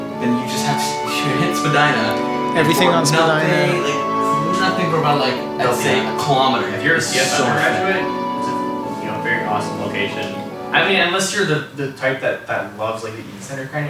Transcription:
Already playing: double bass section A1, tuba A1, cello section A2, harp A2 E3 C#4 A4, bassoon G#3, viola section A3, clarinet C#4, violin section C#5
0.10 double bass section D2, tuba D2, cello section D3, harp D3, french horn section A3, viola section F#4, violin section D5, flute A5
0.58 harp A3, violin section F#5
1.04 bassoon F#3, french horn section D4, clarinet D4, harp F#4, flute E6
1.11 flute D6
1.50 clarinet D4, harp D5
1.92 harp D3, french horn section B3, clarinet F#4, flute B5
2.36 harp A3, clarinet E4
2.79 clarinet D4, harp F#4, violin section A4
3.22 french horn section A3, clarinet D4, violin section B4, harp D5, flute B5
3.30 flute A5
3.64 tuba A1, double bass section A1, cello section A2, harp A2, timpani A2, bassoon G3, viola section A3 G4, french horn section C#4, clarinet E4, violin section A4 E5, flute E6
3.72 flute C#6
4.08 harp E3, bassoon A3
4.49 clarinet C#4, harp E4, violin section C#5
4.93 french horn section B3, harp A4, flute C#6
4.97 flute B5
5.34 cello section D2, tuba D2, double bass section D2, harp D3, bassoon F#3, french horn section A3, clarinet D4, viola section F#4, violin section D5, flute A5
5.78 harp A3, clarinet E4
6.18 bassoon F#3, clarinet F#4, harp F#4, violin section F#5
6.63 harp D5, violin section E5
7.04 double bass section F#1, tuba F#1, cello section F#2, harp F#2, french horn section F#3, bassoon F#3, viola section F#3 A3, clarinet D4, violin section D5, flute G#5
7.10 flute F#5
7.28 viola section A3
7.50 harp F#3, viola section D4
7.74 viola section F#4
7.96 french horn section B3, harp D4, viola section D4, violin section C#5, flute B5
8.21 viola section A3
8.42 viola section F#3, harp A4, violin section D5
8.65 viola section A3
8.83 double bass section E1, tuba E1, timpani E2, cello section E2, harp E3, bassoon E3, viola section G#3, french horn section A3, clarinet C#4, violin section C#5, flute A5
9.06 viola section C#4
9.25 harp G#3, viola section E4, violin section B4
9.46 viola section G#4
9.67 viola section G#3 E4, harp C#5, violin section C#5
9.88 viola section C#4
10.09 french horn section G#3, viola section G#3, violin section C#5, harp E5, flute B5
10.14 flute G#5
10.30 viola section C#4
10.51 tuba D2, cello section D2, double bass section D2, harp D3, viola section F#3 B3, bassoon F#3, french horn section F#3, violin section B4 D5, flute F#5
10.69 flute F#5 G#5
10.74 viola section B3
10.86 flute E5 F#5
10.98 harp D4, viola section D4, violin section C#5

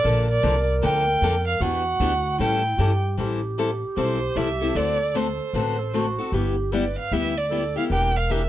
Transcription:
Already playing: violin D5
0.03 upright bass A#1, steel-string acoustic guitar D3 F3 A#3 D4 A4, clarinet A#4
0.30 violin D5
0.43 upright bass C2, steel-string acoustic guitar D3 F3 A#3 D4 A4
0.82 upright bass D2, steel-string acoustic guitar D3 F3 A#3 D4 A4, violin G5
1.22 upright bass F2, steel-string acoustic guitar D3 F3 A#3 D4 A4
1.48 violin F5
1.61 upright bass E2, steel-string acoustic guitar E3 B3 D4 G4, clarinet F#4, violin F#5
2.00 upright bass D2, steel-string acoustic guitar E3 B3 D4 G4
2.39 upright bass A2, steel-string acoustic guitar E3 G3 C#4 E4 A4, clarinet E4, violin G5
2.78 upright bass G2, steel-string acoustic guitar E3 G3 C#4 E4 A4, clarinet G4
3.17 upright bass A1, steel-string acoustic guitar E3 G3 C4 E4 A4, clarinet G4
3.58 steel-string acoustic guitar E3 G3 C4 E4 A4
3.96 upright bass B1, steel-string acoustic guitar E3 G3 C4 E4 A4, violin C5
4.35 upright bass C2, steel-string acoustic guitar E3 G3 C4 E4 A4, violin E5
4.61 steel-string acoustic guitar C4 E4 A4
4.75 upright bass D2, steel-string acoustic guitar D3 A3 C4 F#4 A4, clarinet A4, violin D5
5.14 steel-string acoustic guitar D3 A3 C4 F#4 A4, violin C5
5.53 upright bass A1, steel-string acoustic guitar D3 A3 C4 F#4 A4, clarinet B4
5.79 clarinet A4
5.93 steel-string acoustic guitar D3 A3 C4 F#4 A4, clarinet F#4
6.18 steel-string acoustic guitar C4 F#4 A4
6.32 upright bass G1, steel-string acoustic guitar G3 B3 E4 G4, clarinet G4
6.72 steel-string acoustic guitar G3 B3 E4 G4, clarinet B4, violin D5
6.99 violin F5
7.12 upright bass D2, steel-string acoustic guitar G3 B3 E4 G4, violin E5
7.38 violin D5
7.50 steel-string acoustic guitar G3 B3 E4 G4, clarinet A4
7.76 steel-string acoustic guitar B3 E4 G4, violin F5
7.89 upright bass E1, steel-string acoustic guitar E3 A#3 D4 G4, clarinet A#4, violin G5
8.16 violin F5
8.29 steel-string acoustic guitar E3 A#3 D4 G4, violin E5

